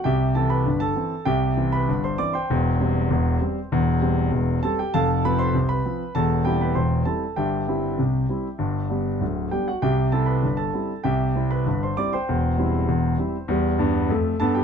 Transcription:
0.04 C2 C3 G4 E5 G5
0.35 E3 C4 A4 A5
0.50 B4 B5
0.66 G1 G2
0.80 A4 A5
0.96 E3 C4
1.25 C2 C3 G4 E5 G5
1.57 E3 C4
1.72 B4 B5
1.88 G1 G2
2.04 C5 C6
2.18 E3 C4 D5 D6
2.33 C5 G5 C6
2.50 E1 E2
2.80 G3 C4
3.10 E1 E2
3.41 G3 C4
3.72 E1 E2
4.00 G3 C4
4.32 E1 E2
4.63 G3 C4 A4 A5
4.79 G4 G5
4.94 F1 F2 A4 F5 A5
5.25 F3 C4 B4 B5
5.39 C5 C6
5.54 C2 C3
5.69 B4 B5
5.86 F3 C4
6.15 E1 E2 A4 A5
6.45 G3 C4 E4 G4 G5
6.61 B4 B5
6.75 E1 E2 C5 G5 C6
7.05 G3 C4 E4 A4 A5
7.36 G1 G2 G4 E5 G5
7.68 G3 C4 E4
7.99 C2 C3
8.29 G3 C4 E4
8.59 G1 G2
8.90 G3 B3 D4
9.21 D1 D2
9.51 G3 B3 D4 G4 G5
9.68 F#4 F#5
9.82 C2 C3 G4 E5 G5
10.12 G3 C4 E4 A4 A5
10.26 B4 B5
10.43 G1 G2
10.57 A4 A5
10.74 G3 C4 E4
11.04 C2 C3 G4 E5 G5
11.35 G3 C4 E4
11.51 B4 B5
11.66 G1 G2
11.83 C5 C6
11.97 G3 C4 E4 D5 D6
12.13 C5 G5 C6
12.29 E1 E2
12.58 G3 C4 E4
12.88 E1 E2
13.18 G3 C4 E4
13.48 E2 G3
13.79 G2 B3
14.09 F2 A3
14.40 G2 B3 A4 A5
14.55 G4 G5

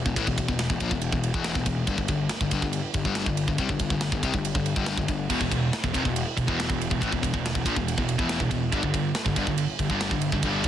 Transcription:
0.06 E1 E2 B2, kick
0.16 A1 A2 E3, kick, ride
0.27 E1 E2 B2, kick
0.38 E1 E2 B2, kick, ride
0.48 E1 E2 B2, kick
0.59 snare, ride
0.70 E1 E2 B2, kick
0.80 A#1 A#2 F3, kick, ride
0.91 E1 E2 B2, kick
1.01 ride
1.12 E1 E2 B2, kick
1.23 ride
1.34 E1 E2 B2 E3, kick
1.44 snare, ride
1.55 E1 E2 B2, kick
1.66 E1 E2 B2, kick, ride
1.87 G1 G2 D3, kick, ride
1.98 G1 G2 D3, kick
2.08 G1 G2 D3, kick, ride
2.29 snare, ride
2.41 G1 G2 D3, kick
2.51 G1 G2 D3, kick, ride
2.62 G1 G2 D3, kick
2.73 ride
2.94 G1 G2 D3, kick, ride
3.05 G1 G2 D3 G3, kick
3.15 snare, ride
3.26 G1 G2 D3, kick
3.37 ride
3.48 G1 G2 D3, kick
3.58 C2 C3 G3, kick, ride
3.69 G1 G2 D3, kick
3.79 G1 G2 D3, kick, ride
3.90 G1 G2 D3, kick
4.01 snare, ride
4.12 G1 G2 D3, kick
4.23 C2 C3 G3, kick, ride
4.34 G1 G2 D3, kick
4.45 ride
4.55 G1 G2 D3, kick
4.66 ride
4.76 G1 G2 D3 G3, kick
4.86 snare, ride
4.97 G1 G2 D3, kick
5.08 G1 G2 D3, kick, ride
5.30 E1 E2 B2, kick, crash
5.41 E1 E2 B2, kick
5.51 E1 E2 B2, kick, ride
5.73 snare, ride
5.84 E1 E2 B2, kick
5.94 F1 F2 C3, kick, ride
6.04 E1 E2 B2, kick
6.16 ride
6.37 E1 E2 B2, kick, ride
6.47 E1 E2 B2 E3, kick
6.60 snare, ride
6.69 E1 E2 B2, kick
6.81 ride
6.90 E1 E2 B2, kick
7.01 A1 A2 E3, kick, ride
7.12 E1 E2 B2, kick
7.23 E1 E2 B2, kick, ride
7.33 E1 E2 B2, kick
7.46 snare, ride
7.55 E1 E2 B2, kick
7.65 A#1 A#2 F3, kick, ride
7.76 E1 E2 B2, kick
7.88 ride
7.98 E1 E2 B2, kick
8.09 ride
8.18 E1 E2 B2 E3, kick
8.29 snare, ride
8.40 E1 E2 B2, kick
8.51 E1 E2 B2, kick, ride
8.72 G1 G2 D3, kick, ride
8.83 G1 G2 D3, kick
8.94 G1 G2 D3, kick, ride
9.15 snare, ride
9.26 G1 G2 D3, kick
9.36 G1 G2 D3, kick, ride
9.47 G1 G2 D3, kick
9.58 ride
9.79 G1 G2 D3, kick, ride
9.90 G1 G2 D3 G3, kick
10.01 snare, ride
10.11 G1 G2 D3, kick
10.21 ride
10.32 G1 G2 D3, kick
10.43 G1 G2 D3 G3, kick, ride
10.64 G1 G2, kick, ride

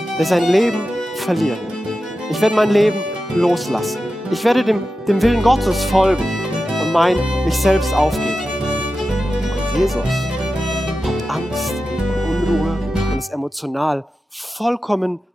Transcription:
Already playing: G4
0.00 G3 C4
0.07 G4 G5
0.15 G3 C4 G4
0.23 E3 G3 C4 E4 G4 E5
0.37 B3 D4 F#4 B4 F#5
0.47 D4 F#4 B4
0.57 E4 E5
0.63 D4 F#4 B4
0.70 B3 D4 F#4 B4 D5
0.85 B3 D4 F#4 B4
0.90 B4
0.95 D4 F#4 B4
1.07 A3
1.13 D4 F#4 B4
1.18 G3 B3 D4 F#4 G4 B4
1.35 A2 A3 C4 E4 A4
1.44 C4 E4 A4
1.55 B3 B4
1.62 C4 E4 A4
1.67 A3 C4 E4 A4
1.83 A2 A3 C4 E4 A4
1.93 C4 E4 A4
2.01 B3 B4
2.09 C4 E4 A4
2.16 A3 C4 E4 A4 C5
2.32 D3 E3 B3 D4 G4 D5
2.41 B3 D4 G4
2.49 E4 E5
2.57 B3 D4 G4
2.65 D3 B3 D4 G4
2.74 E4
2.80 D3 E3 B3 D4 G4 D5
2.89 B3 D4 G4
3.05 B3 D4 G4
3.13 D3 G3 B3 D4 G4
3.28 D2 A2 D3 A3 C4 F#4 A4
3.38 D3 A3 C4 F#4
3.47 B3 B4
3.54 D3 A3 C4 F#4
3.62 D3 A3 C4 F#4 A4
3.77 D2 A2 D3 A3 C4 F#4 A4
3.86 D3 A3 C4 F#4
3.95 B3 B4
4.02 D3 A3 C4 F#4
4.09 D3 A3 C4 F#4 A4
4.25 G3 B3 D4 G4
4.34 B3 D4 G4
4.50 B3 D4 G4
4.57 G3 B3 D4 G4
4.73 G3 B3 D4 G4
4.81 B3 D4 G4
4.98 B3 D4 G4
5.06 G3 A3 B3 D4 G4 A4
5.21 G1 G3 B3 D4 G4 B4
5.39 G3 B3 C4 D4 G4
5.54 G3 B3 D4 G4 B4
5.63 B3 D4 G4
5.71 G3 B3 D4 G4 D5
5.88 G3 B3 C4 D4 G4 C5
6.04 G3 B3 D4 G4 D5
6.12 B3 D4 G4
6.18 A1 A2 E3 A3 C4 E4 G4 E5
6.36 E3 A3 C4 G4
6.44 C4 C5
6.51 E3 A3 C4 D4 G4 D5
6.59 A3 C4 G4
6.66 A2 E3 A3 C4 E4 G4 E5
6.84 E3 A3 C4 G4 C5
6.99 E3 A3 C4 G4 B4
7.03 B3
7.08 A3 C4 G4
7.14 C2 C4 D4 G4 C5
7.18 C5
7.33 C4 D4 G4 C5
7.47 C4 D4 G4 C5
7.56 D4 G4 C5
7.63 C4 D4 G4 C5 D5
7.80 C4 D4 G4 C5
7.94 C4 D4 G4 C5 D5
7.99 D5
8.04 D4 G4 C5
8.10 D2 A2 D3 A3 D4 E4 F#4 E5
8.14 E5
8.29 D3 A3 D4 F#4
8.36 F#4 F#5
8.42 D3 D4 D5
8.46 A3 F#4 D5
8.52 D3 A3 D4 F#4
8.59 D2 A2 D3 A3 D4 F#4 D5
8.72 D4
8.78 D3 A3 D4 F#4
8.83 D4
8.92 D3 A3 D4 F#4 A4
8.96 F#4 A4
9.01 D3 A3 D4
9.08 G1 G2 D3 G3 A3 B3 D4 B4
9.19 C5
9.24 G3 A3 B3 D4
9.30 B3 B4
9.40 G3 A3 B3 D4 B4
9.48 G3 A3 B3 D4
9.55 G2 D3 G3 A3 B3 D4 D5
9.73 G3 A3 B3 C4 D4 C5
9.88 G3 A3 B3 D4 D5
9.96 G3 A3 B3 D4
10.03 C2 C3 E3 G3 C4 E4 G4 E5
10.21 E3 G3 C4 G4
10.30 C4 C5
10.37 E3 G3 C4 D4 G4 D5
10.46 G3 C4 G4
10.53 C3 E3 G3 C4 E4 G4 E5
10.71 E3 G3 C4 G4
10.86 E3 G3 C4 G4
10.94 G3 C4 G4
11.02 D2 A2 D3 A3 C4 F#4 A4
11.19 D3 A3 B3 F#4
11.32 D3 C4 G4
11.36 A3 F#4 A4
11.42 D3 A3 C4 F#4
11.49 D2 A2 D3 A3 C4 D4 F#4 D5
11.67 D3 A3 C4 F#4 C5
11.83 D3 A3 C4 F#4 C5
11.90 D3 A3 C4 F#4
11.98 G1 G3 B3 D4 G4 B4
12.15 G3 B3 D4 G4
12.30 G3 B3 D4 G4
12.38 B3 D4 G4
12.46 G3 B3 D4 G4
12.63 G3 B3 D4 G4
12.80 G3 B3 D4 G4
12.87 B3 D4 G4
12.94 G1 G3 B3 D4 G4

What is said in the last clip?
der sein Leben verlieren wird. Ich werde mein Leben loslassen. Ich werde dem, dem Willen Gottes folgen und mein, mich selbst aufgeben. Und Jesus hat Angst und Unruhe und ist emotional vollkommen